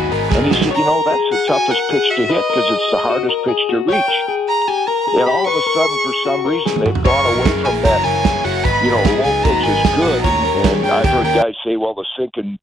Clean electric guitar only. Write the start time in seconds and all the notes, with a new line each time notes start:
Already playing: F#4
0.12 A#4
0.30 G#4
0.51 F#4
0.71 C#5
0.91 A#4
1.11 G#4
1.51 F#4
1.70 A#4
1.91 G#4
2.10 F#4
2.29 B4
2.50 A#4
2.70 G#4
3.10 F#4
3.29 A#4
3.48 G#4
3.69 F#4
3.88 C#5
4.08 A#4
4.28 G#4
4.68 G4
4.88 A#4
5.08 G#4
5.27 G4
5.47 B4
5.67 A#4
5.86 G#4
6.26 F#4
6.46 A#4
6.66 G#4
6.85 F#4
7.05 C#5
7.25 A#4
7.44 G#4
7.84 F#4
8.04 A#4
8.25 G#4
8.45 F#4
8.65 B4
8.85 A#4
9.05 G#4
9.45 F#4
9.66 A#4
9.85 G#4
10.05 F#4
10.24 C#5
10.45 A#4
10.65 G#4
11.04 G4
11.25 A#4